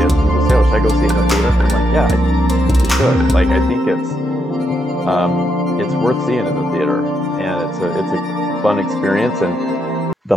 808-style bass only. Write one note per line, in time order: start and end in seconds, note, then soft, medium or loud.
0.09 0.48 D2 loud
0.50 1.31 A#1 loud
1.30 1.49 C2 loud
1.50 2.07 A#1 loud
2.10 2.67 C2 loud
2.69 3.01 C2 loud
3.00 3.16 C3 loud
3.15 3.29 C2 loud
3.29 3.68 C2 loud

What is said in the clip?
it. And people say oh should i go see it in the theater? And i'm like yeah i, I think you should. Like i think it's um it's worth seeing in the theater. And it's a it's a fun experience. And the